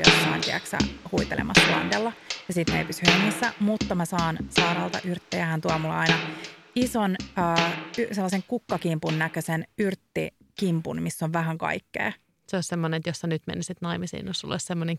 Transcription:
0.04 snare loud
0.04 closed hi-hat loud
0.04 tambourine medium
0.42 closed hi-hat medium
0.42 tambourine medium
0.80 kick loud
0.80 closed hi-hat medium
1.17 kick medium
1.17 closed hi-hat medium
1.39 kick medium
1.55 snare loud
1.55 closed hi-hat medium
1.93 closed hi-hat medium
2.30 closed hi-hat medium
2.67 kick medium
2.67 snare soft
2.67 closed hi-hat medium
3.05 snare loud
3.05 closed hi-hat medium
3.43 closed hi-hat medium
3.81 kick medium
3.81 closed hi-hat medium
4.18 kick medium
4.18 closed hi-hat medium
4.40 kick medium
4.56 snare loud
4.56 closed hi-hat medium
4.93 closed hi-hat medium
5.32 closed hi-hat medium
5.69 kick medium
5.69 snare soft
5.69 closed hi-hat medium
6.06 snare loud
6.06 closed hi-hat medium
6.44 closed hi-hat medium
6.82 kick loud
6.82 closed hi-hat medium
7.19 kick medium
7.19 closed hi-hat medium
7.40 kick medium
7.56 snare loud
7.56 closed hi-hat medium
7.94 closed hi-hat medium
8.32 closed hi-hat medium
8.69 kick medium
8.69 snare soft
8.69 closed hi-hat medium
9.06 snare loud
9.06 closed hi-hat medium
9.45 closed hi-hat medium
9.82 kick medium
9.82 closed hi-hat medium
10.20 kick medium
10.20 closed hi-hat medium
10.41 kick medium
10.57 snare loud
10.57 closed hi-hat medium
10.95 closed hi-hat medium
11.33 closed hi-hat medium
11.70 kick medium
11.70 snare soft
11.70 closed hi-hat medium
12.07 snare soft
12.07 closed hi-hat medium
12.28 high tom soft
12.46 closed hi-hat soft
12.46 mid tom medium
12.66 floor tom medium

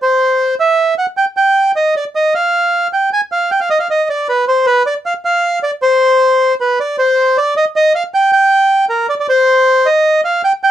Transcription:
0.02 0.55 C5 medium
0.60 0.94 E5 medium
0.98 1.06 F#5 medium
1.17 1.25 G5 medium
1.37 1.72 G5 medium
1.76 1.95 D#5 medium
1.97 2.05 D5 medium
2.15 2.34 D#5 medium
2.35 2.88 F5 medium
2.93 3.10 G5 medium
3.13 3.21 G#5 medium
3.32 3.51 F5 medium
3.51 3.60 G5 medium
3.60 3.69 F5 medium
3.70 3.78 D#5 medium
3.80 3.88 F5 medium
3.90 4.08 D#5 medium
4.10 4.28 D5 medium
4.29 4.45 B4 medium
4.48 4.66 C5 medium
4.66 4.83 B4 medium
4.86 4.94 D5 medium
5.06 5.14 F5 medium
5.25 5.59 F5 medium
5.63 5.71 D5 medium
5.82 6.55 C5 medium
6.61 6.79 B4 medium
6.80 6.96 D5 medium
6.98 7.37 C5 medium
7.38 7.54 D5 medium
7.57 7.65 D#5 medium
7.76 7.93 D#5 medium
7.95 8.03 F5 medium
8.14 8.31 G5 medium
8.33 8.85 G5 medium
8.89 9.07 A#4 medium
9.09 9.14 D5 medium
9.20 9.27 D5 medium
9.29 9.87 C5 medium
9.86 10.21 D#5 medium
10.25 10.42 F5 medium
10.44 10.52 G5 medium
10.64 10.71 G5 medium

